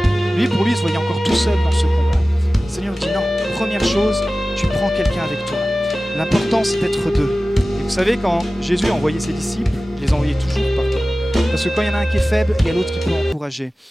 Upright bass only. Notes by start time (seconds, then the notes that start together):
0.04 G2
1.30 D2
2.55 A#1
3.80 G1
5.05 A#1
6.31 A1
7.57 G1
8.83 A#1
10.09 C2
11.34 D2
12.60 D#2